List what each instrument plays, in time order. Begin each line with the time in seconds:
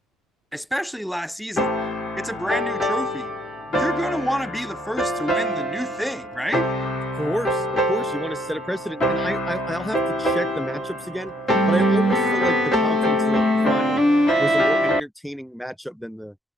1.56 grand piano A1 A2 G4 A4 C5
2.49 grand piano G4 A4 D5
2.80 grand piano G4 A4 D5
3.73 grand piano D2 D3 F4 C5 D5
4.97 grand piano F4 C5 D5
5.28 grand piano F4 C5 E5
6.52 grand piano C2 C3 G4 A4 C5
7.45 grand piano G4 A4 C5
7.76 grand piano G4 A4 C5
9.00 grand piano C2 C3 E4 G4 C5
9.93 grand piano E4 G4 C5
10.25 grand piano E4 G4 C5
11.48 grand piano A2 C4 G4 A4, cello G3
11.79 grand piano C4 G4 A4
12.10 cello B3, grand piano C4 G4 A4
12.41 grand piano C4 G4 A4
12.72 cello A3, grand piano C4 G4 A4
13.03 grand piano C4 G4 A4
13.21 cello A3
13.34 grand piano C4 G4 C5
13.65 grand piano D3 D4 F4 C5, cello C4
13.97 cello D4
14.27 grand piano D4 F4 C5, cello E4
14.58 grand piano D4 F4 G4
14.89 grand piano D4 F4 C5